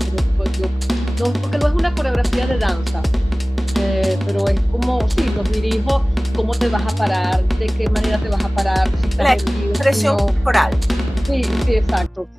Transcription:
Already playing: sub bass C2
0.01 snare, closed hi-hat, shaker
0.03 closed hi-hat
0.05 closed hi-hat
0.08 closed hi-hat
0.18 sub bass C2, kick, snare, closed hi-hat
0.46 snare
0.54 closed hi-hat
0.64 snare
0.81 shaker
0.90 snare, closed hi-hat
1.08 snare
1.17 sub bass G2, closed hi-hat, shaker
1.25 closed hi-hat
1.35 snare
1.43 closed hi-hat
1.53 snare
1.61 sub bass C2, kick, closed hi-hat
1.79 snare
1.97 snare, closed hi-hat
2.15 kick
2.25 snare, shaker
2.33 snare, closed hi-hat
2.43 snare
2.51 kick
2.61 closed hi-hat
2.69 snare, closed hi-hat
2.87 snare, closed hi-hat, shaker
3.04 sub bass C2, kick, closed hi-hat
3.14 snare
3.32 snare
3.40 closed hi-hat
3.58 snare
3.68 shaker
3.76 snare, closed hi-hat
4.03 sub bass G2, snare, closed hi-hat, shaker
4.06 closed hi-hat
4.08 closed hi-hat
4.10 closed hi-hat
4.11 closed hi-hat
4.21 snare
4.29 closed hi-hat
4.39 shaker
4.47 sub bass C2, kick, closed hi-hat
4.57 snare
4.82 snare, closed hi-hat
5.00 kick, snare
5.10 shaker
5.18 snare, closed hi-hat
5.28 snare
5.36 kick
5.46 snare, closed hi-hat
5.54 closed hi-hat
5.71 snare, closed hi-hat, shaker
5.89 sub bass C2, kick, snare, closed hi-hat
6.17 snare
6.25 closed hi-hat
6.35 snare
6.53 shaker
6.61 snare, closed hi-hat
6.79 snare
6.89 sub bass G2, closed hi-hat, shaker
6.97 closed hi-hat
7.07 snare
7.14 closed hi-hat
7.24 snare
7.33 sub bass C2, kick, closed hi-hat
7.51 snare
7.68 snare, closed hi-hat
7.86 kick
7.96 snare, shaker
8.04 snare, closed hi-hat
8.14 snare
8.22 kick
8.32 closed hi-hat
8.40 snare, closed hi-hat
8.58 snare, closed hi-hat, shaker
8.76 sub bass C2, kick, closed hi-hat
8.86 snare
8.94 kick
9.03 snare
9.11 closed hi-hat
9.29 snare
9.39 shaker
9.47 snare, closed hi-hat
9.75 sub bass G2, snare, closed hi-hat, shaker
9.83 closed hi-hat
9.93 snare
10.01 closed hi-hat
10.19 sub bass C2, kick, closed hi-hat
10.28 snare
10.54 snare, closed hi-hat
10.72 kick, snare
10.82 shaker
10.90 snare, closed hi-hat
10.99 snare
11.08 kick
11.17 snare, closed hi-hat
11.25 closed hi-hat
11.43 snare, closed hi-hat, shaker
11.45 snare
11.48 snare
11.50 snare
11.53 snare
11.55 snare
11.57 snare
11.59 snare
11.61 sub bass C2, kick, snare, closed hi-hat
11.89 snare
11.97 closed hi-hat

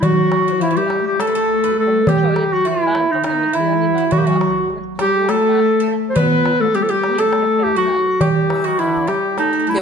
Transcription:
0.03 cello section F#3, bouzouki F#4, clarinet F#4, darbuka dum
0.32 darbuka tek
0.48 bouzouki F#4
0.61 cello section E3, bouzouki E4, clarinet E4, darbuka ka
0.71 bouzouki F#4
0.77 cello section G3, bouzouki E4, clarinet G4
0.90 darbuka tek
1.01 cello section G3 A3
1.07 clarinet G4
1.20 cello section A3, clarinet A4, bouzouki A4, darbuka tek
1.27 bouzouki B4
1.35 bouzouki A4
1.49 darbuka ka
1.64 bouzouki B4
1.78 cello section A3, clarinet A4
2.07 cello section G3, clarinet G4, bouzouki G4, darbuka dum
2.36 darbuka tek
2.51 cello section F#3, clarinet F#4
2.65 cello section E3, bouzouki E4, clarinet E4, darbuka ka
2.95 darbuka tek
3.06 cello section D#3 E3
3.11 clarinet D#4
3.23 cello section D#3, bouzouki D#4, clarinet D#4, darbuka tek
3.53 cello section E3, bouzouki E4, clarinet E4, darbuka ka
3.83 darbuka ka
3.98 bouzouki E4
4.11 cello section F#3, bouzouki F#4, clarinet F#4, darbuka dum
4.19 clarinet G4
4.26 cello section F#3, clarinet F#4, bouzouki F#4
4.41 darbuka tek
4.70 darbuka ka
4.99 cello section G3, bouzouki G4, clarinet G4, darbuka tek
5.29 cello section A3, bouzouki A4, clarinet A4, darbuka tek
5.58 darbuka ka
5.80 bouzouki A4
5.88 darbuka ka
6.09 clarinet C5
6.16 cello section B3, bouzouki B4, clarinet B4, darbuka dum
6.46 darbuka tek
6.60 cello section A3, clarinet A4
6.75 cello section G3, bouzouki G4, clarinet G4, darbuka ka
6.82 clarinet A4
6.89 cello section G3, bouzouki G4, clarinet G4
7.04 darbuka tek
7.11 cello section B3
7.18 cello section A3, bouzouki A4, clarinet A4
7.33 darbuka tek
7.63 clarinet G4, darbuka ka
7.76 cello section F#3, bouzouki F#4, clarinet F#4
7.92 darbuka ka
8.21 cello section G3, bouzouki G4, clarinet G4, darbuka dum
8.50 darbuka tek
8.64 cello section F#3, bouzouki F#4, clarinet F#4
8.79 cello section E3, bouzouki E4, clarinet E4
9.07 cello section G3, bouzouki G4, clarinet G4, darbuka tek
9.37 cello section A3, clarinet D#4, bouzouki A4, darbuka tek
9.51 cello section A3, bouzouki A4
9.60 bouzouki A4
9.67 clarinet E4, bouzouki A4, darbuka ka
9.75 bouzouki A4

